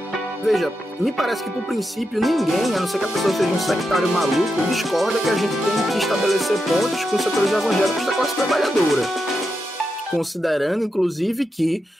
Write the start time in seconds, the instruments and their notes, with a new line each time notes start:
Already playing: grand piano D3 G3 B3 F#5, string section G3 D4 B4 F#5
0.14 clean electric guitar F#4 G4 B4
0.54 clean electric guitar F#4 G4 B4
0.80 muted clean electric guitar stroke
0.92 muted clean electric guitar stroke
1.18 clean electric guitar F#4 G4 B4
2.22 fingered electric bass A1, tenor saxophone E4, clean electric guitar G4 A4 C5, string section A4 E5 G5 C6, kick, snare, shaker
2.38 shaker
2.48 fingered electric bass G1, grand piano E3 A3 C4 G4, tenor saxophone F#4, open hi-hat
2.63 muted clean electric guitar stroke, shaker
2.68 tenor saxophone A4
2.75 tenor saxophone G4, muted clean electric guitar stroke, kick, snare, shaker
2.90 shaker
3.01 fingered electric bass A2, muted clean electric guitar stroke, open hi-hat
3.15 grand piano E3 A3 C4 A4, muted clean electric guitar stroke, shaker
3.27 tenor saxophone E4, kick, snare, shaker
3.41 fingered electric bass A1, grand piano E3 A3 C4 G4, shaker
3.54 tenor saxophone F#4, open hi-hat
3.67 fingered electric bass A1, grand piano E3 A3 C4 G4, shaker
3.79 tenor saxophone G4, muted clean electric guitar stroke, kick, snare, shaker
3.93 fingered electric bass A2, clean electric guitar G4 A4 C5, shaker
4.05 open hi-hat
4.20 fingered electric bass A1, shaker
4.31 tenor saxophone E4, clean electric guitar G4 A4 C5, kick, snare, shaker
4.46 shaker
4.58 fingered electric bass G1, grand piano E3 A3 C4 G4, tenor saxophone F#4, open hi-hat
4.72 muted clean electric guitar stroke, shaker
4.84 tenor saxophone G4, muted clean electric guitar stroke, kick, snare, shaker
4.98 shaker
5.10 fingered electric bass A2, muted clean electric guitar stroke, open hi-hat
5.24 grand piano E3 A3 C4 A4, muted clean electric guitar stroke, shaker
5.36 fingered electric bass A1, tenor saxophone G4, kick, snare, shaker
5.50 grand piano E3 A3 C4 G4, shaker
5.62 fingered electric bass A1, tenor saxophone A4, open hi-hat
5.76 fingered electric bass A1, grand piano E3 A3 C4 G4, shaker
5.88 fingered electric bass A1, tenor saxophone B4, muted clean electric guitar stroke, kick, snare, shaker
6.02 clean electric guitar G4 A4 C5, shaker
6.14 fingered electric bass G1, clean electric guitar F#4 G4 B4, string section B4 F#5 D6, open hi-hat
6.29 shaker
6.40 fingered electric bass G1, tenor saxophone D4, kick, snare, shaker
6.55 shaker
6.66 fingered electric bass D2, grand piano D3 G3 B3 F#4, tenor saxophone E4, snare, open hi-hat
6.80 muted clean electric guitar stroke, shaker
6.93 tenor saxophone F#4, muted clean electric guitar stroke, kick, snare, shaker
7.08 shaker
7.19 fingered electric bass G2, muted clean electric guitar stroke, snare, open hi-hat
7.33 grand piano D3 G3 B3 G4, muted clean electric guitar stroke, shaker
7.45 tenor saxophone D4, kick, snare, shaker
7.59 fingered electric bass G1, shaker
7.70 grand piano D3 G3 B3 F#4, tenor saxophone E4, snare, open hi-hat
7.85 fingered electric bass G1, shaker
7.97 tenor saxophone F#4, muted clean electric guitar stroke, kick, snare, shaker
8.11 fingered electric bass G2, clean electric guitar F#4 G4 B4, shaker
8.23 snare, open hi-hat
8.37 fingered electric bass G1, grand piano D3 G3 B3 G4, shaker
8.49 tenor saxophone D4, clean electric guitar F#4 G4 B4, kick, snare, shaker
8.63 snare, shaker
8.75 fingered electric bass D2, grand piano D3 G3 B3 F#4, snare, open hi-hat
8.89 muted clean electric guitar stroke, snare, shaker
9.01 tenor saxophone F#4, muted clean electric guitar stroke, kick, snare, shaker
9.16 snare, shaker
9.27 fingered electric bass G2, grand piano D3 G3 B3 F#4, muted clean electric guitar stroke, snare, open hi-hat
9.42 muted clean electric guitar stroke, snare, shaker
9.80 clean electric guitar A5
10.06 clean electric guitar G5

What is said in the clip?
veja, me parece que, por princípio, ninguém, a não ser que a pessoa seja um sectário maluco, discorda que a gente tem que estabelecer pontes com os setores evangélicos da classe trabalhadora. Considerando, inclusive, que